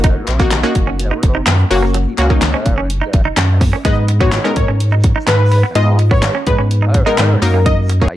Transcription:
Already playing: F#1 A#3 D#4 F#4
0.04 D#4, kick, closed hi-hat
0.27 A#1, muted clean electric guitar stroke, clap, closed hi-hat
0.39 A#3 D#4 F#4, kick
0.51 snare, clap, closed hi-hat
0.63 A#3 C#4 D#4 F#4
0.75 F#1, muted clean electric guitar stroke, kick, closed hi-hat
0.87 C#4
0.99 closed hi-hat
1.11 D#4
1.23 F#1, muted clean electric guitar stroke, kick, closed hi-hat
1.35 D#4
1.46 F#2 A#3, snare, clap, closed hi-hat
1.71 F#1 A#3 C#4 F#4, muted clean electric guitar stroke, open hi-hat
1.83 A#3
1.94 F#3, closed hi-hat
2.18 C#2 A#3 C#4 F#4, muted clean electric guitar stroke, clap, closed hi-hat
2.30 A#3 C#4 D#4, kick
2.42 snare, clap, closed hi-hat
2.54 C#4
2.66 F#1, muted clean electric guitar stroke, kick, closed hi-hat
2.78 C#4
2.90 closed hi-hat
3.02 D#4
3.13 F#1, muted clean electric guitar stroke, kick, closed hi-hat
3.25 D#4
3.37 F#2 C#4, snare, clap, closed hi-hat
3.61 muted clean electric guitar stroke, kick, open hi-hat
3.73 C#4
3.85 G#2 G#3 B3 D#4 B4 D#5, kick, closed hi-hat
4.08 muted clean electric guitar stroke, closed hi-hat
4.21 G#3 B3 D#4 F#4 C#5, kick
4.32 snare, clap, closed hi-hat
4.44 G#3 B3 C#4 D#4 A#4
4.56 G#2 C#5, muted clean electric guitar stroke, kick, closed hi-hat
4.68 G#2 C#4
4.80 closed hi-hat
4.92 D#4
5.04 muted clean electric guitar stroke, kick, closed hi-hat
5.16 D#4
5.27 G#2 B3 B4, snare, clap, closed hi-hat
5.52 muted clean electric guitar stroke, open hi-hat
5.63 B3
5.75 G#2 G#3 B3 D#4 F4 D#5, closed hi-hat
5.99 muted clean electric guitar stroke, closed hi-hat
6.11 B3 C#5, kick
6.22 snare, clap, closed hi-hat
6.35 C#4
6.47 G#2 G#3 B3 D#4 B4, muted clean electric guitar stroke, kick, closed hi-hat
6.59 G#2 C#4
6.71 closed hi-hat
6.82 D#4
6.94 muted clean electric guitar stroke, kick, closed hi-hat
7.06 G#3 B3 D#4 A#4
7.18 G#2 B3, snare, clap, closed hi-hat
7.42 F#2 F#3 A#3 D#4 A#4, muted clean electric guitar stroke, open hi-hat
7.54 A#3
7.66 D#4 D#5, kick, closed hi-hat
7.89 muted clean electric guitar stroke, closed hi-hat
8.01 F#3 A#3 D#4 G#4 C#5, kick

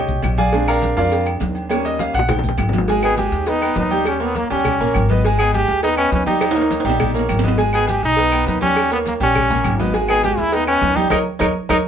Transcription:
Already playing: G4 C#5 D#5 G5
0.08 B1, high conga, low conga, maracas
0.22 A#1, cowbell, high conga, low timbale, low agogo, claves, maracas
0.38 G#4 D5 F5 G#5, cowbell, high conga, low agogo, maracas
0.53 G#3 C4 D4, cowbell, high conga, maracas
0.67 A#4 D5 F5 A#5, high conga, low agogo, claves
0.82 cowbell, high conga, maracas
0.97 F2 F4 A#4 D5 F5, cowbell, high conga, maracas
1.11 cowbell, high conga, low agogo, maracas
1.26 high conga, low agogo, claves, maracas
1.40 D#2, cowbell, high conga, low timbale, maracas
1.55 low agogo, maracas
1.69 G3 A#3 C#4 C#5, cowbell, high conga, low agogo, claves, maracas
1.85 D#5, cowbell, high conga, maracas
1.99 F5, cowbell, high bongo, high conga, low agogo, maracas
2.14 A#1 F#5, cowbell, low agogo, maracas
2.19 high bongo
2.28 G5, cowbell, high bongo, high conga, low conga, high timbale, low agogo, claves, maracas
2.39 low bongo
2.44 high conga, low conga, maracas
2.49 low bongo
2.58 G#1, cowbell, high conga, low timbale, low agogo, claves, maracas
2.69 low bongo, high conga
2.73 cowbell, low timbale, low agogo, maracas
2.78 low bongo
2.88 G#3 G#4 G#5, cowbell, high conga, maracas
3.02 B3 G#4 B4 D#5, high conga, low agogo, claves, maracas
3.17 G#3 G4 G#4 G#5, cowbell, high conga, maracas
3.32 D#2, cowbell, high conga, maracas
3.46 B3 D#4 B4 D#5, cowbell, high conga, low agogo, maracas
3.61 B3 B4 D#5, high conga, low agogo, claves
3.75 D#2 D#4, cowbell, high conga, maracas
3.90 G3 G4 G5, low agogo, maracas
4.05 C#4, cowbell, high conga, low agogo, claves, maracas
4.20 A#3 B3 A#4 C#5, cowbell, high conga
4.35 A#3, cowbell, high conga, low agogo, maracas
4.50 D#2 G3 C#4 G4 G5, cowbell, low agogo, maracas
4.64 cowbell, high conga, low conga, low agogo, claves, maracas
4.80 A#1 A#3 A#4 C#5, high conga
4.94 G#1, cowbell, high conga, low agogo, claves, maracas
5.09 B3 B4 D#5, cowbell, high conga, low agogo, maracas
5.25 G#3 G#4 G#5, cowbell, high conga, maracas
5.38 B3 G#4 B4 D#5, high conga, low agogo, claves, maracas
5.54 G#3 G4 G#4 G#5, cowbell, high conga, maracas
5.68 D#2, cowbell, high conga, maracas
5.83 B3 D#4 B4 D#5, cowbell, high conga, low agogo, maracas
5.96 B3 C#4 B4 D#5, high conga, low agogo, claves
6.12 D#2 C#4, cowbell, high conga, maracas
6.26 G3 D#4 G4 G5, high conga, low agogo, maracas
6.41 cowbell, high conga, high timbale, low agogo, claves, maracas
6.51 high timbale
6.55 A#3 A#4 C#5, cowbell, high conga, maracas
6.61 high timbale
6.71 cowbell, high conga, high timbale, low agogo, maracas
6.80 high timbale
6.85 A#1 G3 G4 G5, cowbell, low agogo, maracas
6.90 low timbale
7.00 cowbell, high conga, low conga, low timbale, low agogo, claves, maracas
7.09 low timbale
7.14 A#3 A#4 C#5, high conga, maracas
7.19 low timbale
7.29 G#1, cowbell, high conga, low timbale, low agogo, claves, maracas
7.39 low timbale
7.43 B3 B4 D#5, cowbell, high conga, low agogo, maracas
7.48 low timbale
7.58 G#3 G#4 G#5, cowbell, maracas
7.73 B3 G#4 B4 D#5, high conga, low agogo, claves, maracas
7.87 G#3 G4 G#4 G#5, cowbell, high conga, maracas
8.02 B1 D#4, cowbell, high conga, maracas
8.17 B3 B4 D#5, cowbell, high conga, low agogo, maracas
8.32 B3 B4 D#5, high conga, low agogo, claves, maracas
8.47 D#2 D#4, cowbell, high conga, maracas
8.61 G3 C#4 G4 G5, high conga, low agogo, maracas
8.76 cowbell, high conga, low agogo, claves, maracas
8.91 A#3 B3 A#4 C#5, cowbell, high conga, maracas
9.06 A#3, cowbell, high conga, low agogo, maracas
9.20 A#1 G3 C#4 G4 G5, cowbell, low agogo, maracas
9.35 cowbell, high conga, low conga, low agogo, claves, maracas
9.50 A#3 A#4 C#5, high conga, low conga, maracas
9.64 G#1, cowbell, high conga, low timbale, low agogo, claves, maracas
9.79 B3 B4 D#5, cowbell, high conga, low agogo, maracas
9.94 G#3 G#4 G#5, cowbell, high conga, maracas
10.08 B3 G#4 B4 D#5, high conga, low agogo, claves, maracas
10.23 G#3 G4 G#4 G#5, cowbell, high conga, maracas
10.37 D#2 E4, cowbell, high conga, maracas
10.52 B3 D#4 B4 D#5, cowbell, high conga, low agogo, maracas
10.67 B3 C#4 B4 D#5, high conga, low agogo, claves
10.81 D#2, cowbell, high conga, low timbale, maracas
10.96 G3 D#4 G4 G5, high conga, low agogo, maracas
11.10 D#2 D#4 A#4 C#5 D#5, cowbell, high conga, high timbale, claves, maracas
11.39 D#2 D#4 A#4 C#5 D#5, cowbell, high conga, high timbale, claves, maracas
11.69 D#2 D#4 A#4 C#5 D#5, cowbell, high conga, high timbale, claves, maracas

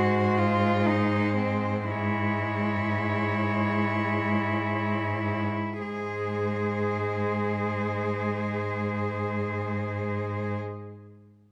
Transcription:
Already playing: G#2 G#3 F#4 C5
0.38 F4
0.86 D#4
1.36 C4
1.91 G#3 E4 C#5
5.80 G#2 G#3 G#4 C5

